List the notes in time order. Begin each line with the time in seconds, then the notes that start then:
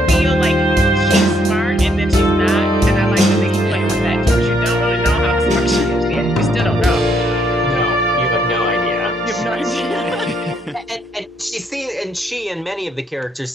Already playing: A#2 A#3 D4 C5 A5
0.07 D#2 D#3 F3 C4 D#4 F4 G4 C5, kick, closed hi-hat
0.11 G3 F4 G4 C5
0.43 closed hi-hat
0.77 G2, kick, closed hi-hat
1.10 F2 G3 D#4 F4 C5, snare, closed hi-hat
1.45 closed hi-hat
1.78 D#2, kick, closed hi-hat
2.12 F2 F3 G3 A3 D#4 F4 G4 A4, kick, closed hi-hat
2.16 C4
2.20 G4 A4
2.48 G4 A4 D5, closed hi-hat
2.82 A2, kick, closed hi-hat
3.15 G2 G3 D#4 F4 A4 C5, snare, closed hi-hat
3.53 closed hi-hat
3.89 A1, closed hi-hat
4.26 A#1 A#2 F3 A#3 D4 F4 A#4, kick, closed hi-hat
4.30 D4 F4 A#4
4.66 closed hi-hat
5.05 D2, kick, closed hi-hat
5.46 C2 A#3 D4 F4 G4, snare
5.71 snare
5.91 F5
6.13 mid tom
6.36 A1 D5, mid tom
6.59 floor tom
6.80 D4 A4
6.84 A#1 F3 A#3 D4 F4 D5, kick, crash
6.89 A#4